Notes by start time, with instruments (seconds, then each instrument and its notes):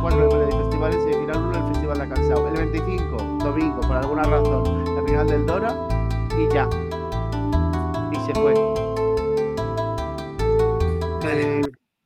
Already playing: guzheng C4 D4 E4 F#4 A4
0.09 upright bass D2, guzheng A3
0.30 guzheng C4
0.51 upright bass A1, guzheng C4
0.71 guzheng A4
0.91 upright bass D2, guzheng A4
1.12 guzheng G4
1.33 upright bass A1, guzheng E4
1.54 guzheng D4
1.74 upright bass D2, guzheng G4
1.95 guzheng G4
2.16 upright bass D2, guzheng A4
2.36 guzheng F#4
2.56 upright bass A1, guzheng G4
2.77 guzheng F#4
2.98 upright bass D2, guzheng G4
3.19 guzheng D4
3.40 upright bass A1, guzheng E4
3.61 upright bass C2, guzheng F#4
3.82 upright bass B1, guzheng E4
4.02 upright bass A1, guzheng D4
4.24 upright bass A1, guzheng A3
4.45 guzheng C4
4.65 upright bass E2, guzheng C4
4.86 guzheng A4
5.08 upright bass A1, guzheng A4
5.28 guzheng G4
5.48 upright bass E2, guzheng E4
5.69 guzheng E4
5.89 upright bass A1, guzheng G4
6.10 guzheng G4
6.30 upright bass A1, guzheng A4
6.50 guzheng F#4
6.71 upright bass E2, guzheng G4
6.91 guzheng E4
7.12 upright bass A1, guzheng G4
7.32 guzheng D4
7.52 upright bass E2, guzheng E4
7.73 guzheng F#4
7.94 upright bass A1, guzheng E4
8.14 guzheng C4
8.34 upright bass D2, guzheng A3
8.55 guzheng C4
8.75 upright bass A1, guzheng C4
8.96 guzheng A4
9.17 upright bass D2, guzheng A4
9.37 guzheng G4
9.57 upright bass A1, guzheng E4
9.77 guzheng E4
9.97 upright bass D2, guzheng G4
10.18 guzheng G4
10.38 upright bass A1, guzheng A4
10.59 guzheng F#4
10.80 upright bass E2, guzheng G4
11.01 guzheng E4
11.21 upright bass A1, guzheng G4
11.42 guzheng D4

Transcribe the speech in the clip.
4 del Melody Festival, en semifinal 1 del Festival de Cansao. El 25, domingo, por alguna razón, la final del Dora y ya. Y se fue. Vale, Eh,